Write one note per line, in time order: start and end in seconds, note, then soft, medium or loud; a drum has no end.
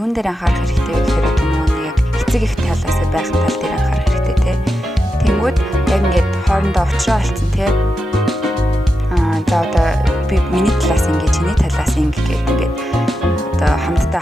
0.45 0.81 A#1 medium
0.45 0.60 F3 medium
0.45 0.68 G#3 medium
0.45 0.85 C#4 medium
0.45 0.64 C#4 medium
0.45 0.60 C#4 medium
0.45 0.85 F4 medium
0.45 0.63 F4 medium
0.45 0.85 G#4 medium
0.45 0.60 A#4 loud
0.45 0.86 C5 medium
0.45 0.62 C5 medium
0.45 kick medium
0.45 closed hi-hat medium
0.63 muted clean electric guitar stroke soft
0.63 closed hi-hat soft
0.77 0.91 F3 medium
0.77 0.94 G#3 medium
0.77 0.93 C#4 medium
0.77 0.90 C#4 medium
0.77 0.93 F4 medium
0.77 0.90 G#4 medium
0.77 0.92 C5 medium
0.77 kick medium
0.77 closed hi-hat medium
0.92 1.04 G#1 medium
0.92 1.06 G#3 medium
0.92 1.18 C#4 medium
0.92 1.07 C#4 medium
0.92 1.18 F4 medium
0.92 1.07 F4 medium
0.92 1.18 G#4 medium
0.92 1.07 C5 medium
0.92 1.19 C5 medium
0.92 snare soft
0.92 closed hi-hat soft
1.07 1.29 G#1 medium
1.07 1.20 F3 medium
1.07 1.20 C#4 medium
1.07 1.20 G#4 medium
1.07 muted clean electric guitar stroke soft
1.07 snare loud
1.22 1.36 G#3 medium
1.22 2.23 C#4 medium
1.22 1.37 C#4 medium
1.22 2.24 F4 medium
1.22 1.37 F4 medium
1.22 2.24 G#4 medium
1.22 2.24 A#4 medium
1.22 1.37 C5 medium
1.22 snare soft
1.37 1.59 C#2 medium
1.37 1.61 F3 medium
1.37 1.61 C#4 medium
1.37 1.61 A#4 loud
1.37 muted clean electric guitar stroke soft
1.37 kick medium
1.37 closed hi-hat medium
1.53 muted clean electric guitar stroke soft
1.53 closed hi-hat soft
1.67 1.80 F3 medium
1.67 1.81 C#4 medium
1.67 1.81 G#4 loud
1.67 muted clean electric guitar stroke soft
1.67 kick medium
1.67 closed hi-hat medium
1.83 1.94 F3 medium
1.83 1.94 C#4 medium
1.83 1.94 A#4 medium
1.83 muted clean electric guitar stroke soft
1.97 2.19 A#1 medium
1.97 kick medium
1.97 closed hi-hat medium
2.13 2.24 F3 medium
2.13 2.24 C#4 medium
2.13 2.24 A#4 medium
2.13 muted clean electric guitar stroke soft
2.13 snare soft
2.13 closed hi-hat soft
2.28 2.50 G#1 medium
2.28 snare loud
2.44 muted clean electric guitar stroke soft
2.57 2.80 E1 medium
2.57 2.78 G#3 medium
2.57 2.74 C#4 medium
2.57 2.74 F4 medium
2.57 2.73 C5 medium
2.57 open hi-hat medium
2.73 muted clean electric guitar stroke soft
2.73 closed hi-hat medium
2.87 3.10 F1 medium
2.87 3.08 G#3 medium
2.87 3.26 D#4 medium
2.87 3.03 D#4 medium
2.87 3.26 G4 medium
2.87 3.03 G4 medium
2.87 3.26 G#4 medium
2.87 3.26 C5 medium
2.87 3.02 C5 medium
2.87 closed hi-hat medium
3.04 muted clean electric guitar stroke soft
3.04 closed hi-hat soft
3.17 3.34 G#3 medium
3.17 3.34 D#4 medium
3.17 3.33 G4 medium
3.17 3.33 C5 medium
3.17 closed hi-hat medium
3.32 3.44 F2 medium
3.32 3.46 G#3 soft
3.32 3.58 D#4 medium
3.32 3.47 D#4 medium
3.32 3.58 G4 medium
3.32 3.48 G4 medium
3.32 3.58 G#4 medium
3.32 3.58 C5 medium
3.32 3.48 C5 medium
3.32 snare soft
3.32 closed hi-hat soft
3.46 3.62 A#5 medium
3.46 snare loud
3.62 3.75 G#3 medium
3.62 3.76 D#4 medium
3.62 3.76 G4 medium
3.62 3.77 C5 medium
3.62 3.76 G#5 medium
3.62 snare soft
3.62 closed hi-hat soft
3.76 3.99 C2 medium
3.76 3.92 G5 medium
3.76 muted clean electric guitar stroke soft
3.76 closed hi-hat medium
3.92 4.21 D#5 medium
3.92 muted clean electric guitar stroke medium
3.92 closed hi-hat soft
4.06 4.29 A#1 loud
4.06 5.09 D4 medium
4.06 5.09 F#4 medium
4.06 5.10 G#4 medium
4.06 4.14 C5 medium
4.06 muted clean electric guitar stroke soft
4.06 kick medium
4.06 closed hi-hat medium
4.14 4.40 C#5 medium
4.23 muted clean electric guitar stroke soft
4.23 closed hi-hat soft
4.37 4.59 A#1 medium
4.37 kick medium
4.37 closed hi-hat medium
4.52 muted clean electric guitar stroke soft
4.52 closed hi-hat soft
4.66 4.78 A#2 medium
4.66 4.83 D5 medium
4.66 muted clean electric guitar stroke soft
4.66 snare loud
4.83 4.96 A#3 medium
4.83 4.97 D4 medium
4.83 4.97 G#4 medium
4.83 4.98 C#5 medium
4.83 4.96 E5 medium
4.96 5.09 F#2 medium
4.96 5.12 F#5 medium
4.96 muted clean electric guitar stroke soft
4.96 kick loud
4.96 open hi-hat medium
5.12 5.27 D2 medium
5.12 5.42 D5 medium
5.12 muted clean electric guitar stroke soft
5.12 closed hi-hat soft
5.26 5.61 D#2 loud
5.26 5.40 F#3 medium
5.26 5.48 F#3 medium
5.26 5.44 C#4 medium
5.26 5.65 F4 medium
5.26 5.40 F4 medium
5.26 5.44 F4 medium
5.26 5.66 F#4 medium
5.26 5.40 A#4 loud
5.26 5.66 A#4 medium
5.26 5.43 A#4 medium
5.26 5.66 C#5 medium
5.26 kick medium
5.26 closed hi-hat medium
5.43 muted clean electric guitar stroke soft
5.43 closed hi-hat soft
5.56 5.74 F#3 soft
5.56 5.70 G#3 medium
5.56 5.74 C#4 medium
5.56 5.70 F4 medium
5.56 5.73 F4 medium
5.56 5.70 G#4 medium
5.56 5.73 A#4 medium
5.56 kick medium
5.56 closed hi-hat medium
5.72 5.83 C#2 medium
5.72 5.87 F#3 medium
5.72 5.87 C#4 medium
5.72 5.98 F4 medium
5.72 5.88 F4 medium
5.72 5.98 F#4 medium
5.72 5.98 A#4 medium
5.72 5.88 A#4 medium
5.72 5.99 C#5 medium
5.72 closed hi-hat soft
5.86 6.09 C#2 medium
5.86 6.00 G#3 medium
5.86 5.99 F4 medium
5.86 6.00 G#4 medium
5.86 muted clean electric guitar stroke soft
5.86 snare loud
6.03 6.17 F#3 medium
6.03 6.17 C#4 medium
6.03 7.04 F4 medium
6.03 6.18 F4 medium
6.03 7.04 F#4 medium
6.03 7.04 A#4 medium
6.03 6.18 A#4 medium
6.03 7.05 C#5 medium
6.17 6.39 F#2 medium
6.17 6.41 F#3 medium
6.17 6.41 F4 medium
6.17 6.41 A#4 loud
6.17 muted clean electric guitar stroke soft
6.17 kick medium
6.17 closed hi-hat medium
6.33 muted clean electric guitar stroke soft
6.33 closed hi-hat soft
6.46 6.69 D#2 medium
6.46 6.60 G#3 medium
6.46 6.60 F4 loud
6.46 6.59 G#4 loud
6.46 muted clean electric guitar stroke soft
6.46 kick medium
6.46 closed hi-hat medium
6.63 6.74 F#3 medium
6.63 6.74 F4 medium
6.63 6.74 A#4 medium
6.63 muted clean electric guitar stroke soft
6.63 closed hi-hat soft
6.77 6.99 C#2 medium
6.77 kick medium
6.77 closed hi-hat medium
6.93 7.01 F#3 medium
6.93 7.01 F4 medium
6.93 7.01 A#4 medium
6.93 muted clean electric guitar stroke soft
6.93 snare soft
6.93 closed hi-hat soft
7.07 7.29 A#1 medium
7.07 muted clean electric guitar stroke soft
7.07 snare loud
7.24 7.36 F#3 medium
7.24 7.36 C#4 medium
7.24 7.37 F4 medium
7.24 7.37 A#4 medium
7.36 7.59 G1 medium
7.36 muted clean electric guitar stroke soft
7.36 open hi-hat medium
7.52 muted clean electric guitar stroke soft
7.52 closed hi-hat medium
7.66 7.89 G#1 loud
7.66 7.87 G#3 medium
7.66 8.05 D#4 medium
7.66 7.83 D#4 medium
7.66 8.06 F#4 medium
7.66 7.83 F#4 medium
7.66 8.05 A#4 medium
7.66 8.06 C5 medium
7.66 7.82 C5 medium
7.66 closed hi-hat medium
7.84 muted clean electric guitar stroke soft
7.97 8.14 G#3 medium
7.97 8.13 D#4 medium
7.97 8.13 F#4 medium
7.97 8.12 C5 medium
7.97 closed hi-hat medium
8.13 8.24 G#2 loud
8.13 8.26 G#3 soft
8.13 8.38 D#4 medium
8.13 8.26 D#4 medium
8.13 8.38 F#4 medium
8.13 8.27 F#4 medium
8.13 8.38 A#4 medium
8.13 8.27 C5 medium
8.13 8.39 C5 medium
8.13 snare soft
8.13 closed hi-hat soft
8.28 muted clean electric guitar stroke soft
8.28 snare loud
8.42 8.56 G#3 medium
8.42 9.44 D#4 medium
8.42 8.56 D#4 medium
8.42 8.56 F#4 medium
8.42 9.44 F#4 medium
8.42 9.44 A#4 medium
8.42 8.57 C5 medium
8.42 9.45 C5 medium
8.42 snare soft
8.42 closed hi-hat soft
8.57 8.80 G#1 medium
8.57 muted clean electric guitar stroke soft
8.57 closed hi-hat medium
8.73 muted clean electric guitar stroke soft
8.73 closed hi-hat soft
8.87 9.09 G#1 medium
8.87 muted clean electric guitar stroke soft
8.87 kick medium
8.87 closed hi-hat medium
9.03 muted clean electric guitar stroke soft
9.17 9.39 G#2 medium
9.17 9.45 A#5 medium
9.17 kick medium
9.17 closed hi-hat medium
9.32 muted clean electric guitar stroke soft
9.32 snare soft
9.32 closed hi-hat soft
9.46 9.59 G#2 loud
9.46 9.63 C5 medium
9.46 9.75 G#5 medium
9.46 muted clean electric guitar stroke soft
9.46 snare loud
9.63 9.75 G#3 medium
9.63 9.76 D#4 medium
9.63 9.76 F#4 medium
9.63 9.77 C5 medium
9.63 9.76 D#5 medium
9.77 9.89 G#1 medium
9.77 10.05 D#5 medium
9.77 9.93 F#5 medium
9.77 muted clean electric guitar stroke soft
9.77 kick medium
9.77 open hi-hat medium
9.93 10.07 C2 medium
9.93 10.22 G#5 medium
9.93 muted clean electric guitar stroke medium
9.93 closed hi-hat soft
10.06 10.54 C#2 loud
10.06 10.27 G#3 medium
10.06 10.19 A#3 medium
10.06 10.23 C#4 medium
10.06 10.45 D#4 medium
10.06 10.46 F4 medium
10.06 10.23 F4 medium
10.06 10.19 F#4 medium
10.06 10.46 G#4 medium
10.06 10.19 A#4 loud
10.06 10.46 C5 medium
10.06 10.22 C5 loud
10.06 kick loud
10.06 closed hi-hat medium
10.23 muted clean electric guitar stroke soft
10.23 closed hi-hat soft
10.35 10.49 F3 medium
10.35 10.54 G#3 medium
10.35 10.49 C#4 medium
10.35 10.53 C#4 medium
10.35 10.52 F4 medium
10.35 10.49 G#4 medium
10.35 10.52 C5 medium
10.35 kick medium
10.35 closed hi-hat medium
10.52 10.64 C2 medium
10.52 10.66 G#3 medium
10.52 10.66 C#4 medium
10.52 10.78 D#4 medium
10.52 10.78 F4 medium
10.52 10.66 F4 medium
10.52 10.78 G#4 medium
10.52 10.78 C5 medium
10.52 10.67 C5 medium
10.52 snare soft
10.52 closed hi-hat soft
10.66 10.90 C2 medium
10.66 10.80 F3 medium
10.66 10.80 C#4 medium
10.66 10.80 G#4 medium
10.66 muted clean electric guitar stroke soft
10.66 snare loud
10.82 10.96 G#3 medium
10.82 10.97 C#4 medium
10.82 11.84 D#4 medium
10.82 10.97 F4 medium
10.82 11.84 F4 medium
10.82 11.84 G#4 medium
10.82 10.97 C5 medium
10.82 11.85 C5 medium
10.82 closed hi-hat soft
10.97 11.19 F2 medium
10.97 11.21 A#3 medium
10.97 11.21 F#4 loud
10.97 11.21 A#4 loud
10.97 muted clean electric guitar stroke soft
10.97 kick medium
10.97 closed hi-hat medium
11.13 muted clean electric guitar stroke soft
11.13 closed hi-hat soft
11.26 11.49 D#2 medium
11.26 11.39 F3 medium
11.26 11.40 C#4 medium
11.26 11.39 G#4 loud
11.26 muted clean electric guitar stroke soft
11.26 kick medium
11.26 closed hi-hat medium
11.43 11.54 A#3 medium
11.43 11.54 F#4 medium
11.43 11.54 A#4 medium
11.43 muted clean electric guitar stroke soft
11.57 11.79 C#2 medium
11.57 kick medium
11.57 closed hi-hat medium
11.72 11.81 A#3 medium
11.72 11.81 F#4 medium
11.72 11.81 A#4 medium
11.72 muted clean electric guitar stroke soft
11.72 closed hi-hat soft
11.86 12.09 C2 medium
11.86 muted clean electric guitar stroke soft
11.86 snare loud
12.03 muted clean electric guitar stroke soft
12.03 closed hi-hat soft
12.17 12.47 A1 medium
12.17 12.34 G#3 medium
12.17 12.33 C#4 medium
12.17 12.32 F4 medium
12.17 12.32 C5 medium
12.17 open hi-hat medium
12.33 12.46 G#3 soft
12.33 12.46 C#4 soft
12.33 12.46 F4 medium
12.33 12.48 C5 medium
12.33 snare soft
12.33 closed hi-hat medium
12.46 12.69 A#1 loud
12.46 12.85 C#4 medium
12.46 12.68 C#4 medium
12.46 12.86 F4 medium
12.46 12.62 F4 medium
12.46 12.86 G#4 medium
12.46 12.62 G#4 medium
12.46 12.86 C5 medium
12.46 12.62 C#5 medium
12.46 closed hi-hat medium
12.63 muted clean electric guitar stroke soft
12.76 12.93 C#4 medium
12.76 12.92 F4 medium
12.76 12.92 G#4 medium
12.76 12.91 C#5 medium
12.76 closed hi-hat medium
12.93 13.03 A#2 loud
12.93 13.18 C#4 medium
12.93 13.04 C#4 soft
12.93 13.18 F4 medium
12.93 13.05 F4 medium
12.93 13.06 G#4 medium
12.93 13.18 G#4 medium
12.93 13.19 C5 medium
12.93 13.05 C#5 medium
12.93 closed hi-hat soft
13.06 muted clean electric guitar stroke soft
13.06 snare loud
13.21 13.33 F2 medium
13.21 13.64 C#4 medium
13.21 13.34 C#4 medium
13.21 13.35 F4 medium
13.21 13.67 F4 medium
13.21 13.35 G#4 medium
13.21 13.67 G#4 medium
13.21 13.67 C5 medium
13.21 13.35 C#5 medium
13.36 13.64 A#5 medium
13.36 muted clean electric guitar stroke soft
13.36 closed hi-hat medium
13.52 13.67 F2 medium
13.52 muted clean electric guitar stroke soft
13.52 closed hi-hat soft
13.65 13.89 D#2 loud
13.65 14.17 C#4 medium
13.65 14.17 E4 medium
13.65 14.17 G4 medium
13.65 14.17 A#4 medium
13.65 13.81 G5 medium
13.65 muted clean electric guitar stroke soft
13.65 kick medium
13.65 closed hi-hat medium
13.82 13.95 G5 medium
13.82 muted clean electric guitar stroke soft
13.82 closed hi-hat soft
13.96 14.17 D#2 medium
13.96 14.17 E5 medium
13.96 kick medium
13.96 closed hi-hat medium
14.12 muted clean electric guitar stroke soft
14.12 closed hi-hat soft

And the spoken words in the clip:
юун дээр анхаарах хэрэгтэй вэ гэхээр одоо нөгөө нэг яг эцэг их талаас байх тал дээр анхаарах хэрэгтэй тий. Тэнгүүд яг ингээд хоорондоо уулзраа олцсон тий. Аа за одоо би миний талаас ингэ чиний талаас ингэ гэд ингээд одоо хамтдаа